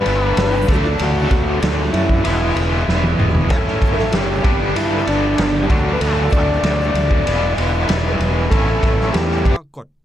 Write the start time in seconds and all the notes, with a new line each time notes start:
Already playing: G2 D3 G3 B3 D4 B4 D5 G5 B5
0.06 G1, ride
0.37 G1, snare, ride
0.67 D2 D3 F#3 A3 D4 A4 F#5 A5, kick, ride
0.99 D2 F#4, ride
1.31 D2, kick, ride
1.63 D2, snare, ride
1.93 F#2 E4, ride
2.09 kick
2.24 E1 E3 G#3 B3 E4 B4 E5 G#5, ride
2.56 E1, ride
2.88 E1, snare
3.04 high tom
3.18 E1, mid tom
3.35 floor tom
3.50 A1 A2 E3 A3 C#4 E4 A4 C#5 A5, kick, ride
3.67 snare
3.82 A1, kick, ride
3.99 snare
4.12 F#1 G4, snare, ride
4.43 G1 G2 D3 G3 B3 D4 D5 G5 B5, kick, ride
4.75 G2 E4, ride
5.07 G1 D4, ride
5.38 G1, snare, ride
5.63 G4
5.69 D2 D3 F#3 A3 D4 F#4 F#5 A5, kick, ride
5.93 B4
6.01 D2 A4, ride
6.32 D2 D5, kick, ride
6.62 D2, snare, ride
6.94 D2, ride
7.11 kick
7.23 E1 E3 G#3 B4 E5 G#5, ride
7.28 B3 E4
7.58 E1, ride
7.89 E1, snare, ride
8.19 E1, ride
8.50 A1 A2 E3 A3 C#4 E4 A4 C#5 E5 A5, kick, ride
8.83 A1, kick, snare, ride
9.01 snare
9.13 E2 G4, snare, ride
9.31 snare
9.44 G1 G2 D3 G3 B3 D4 D5 B5, kick, ride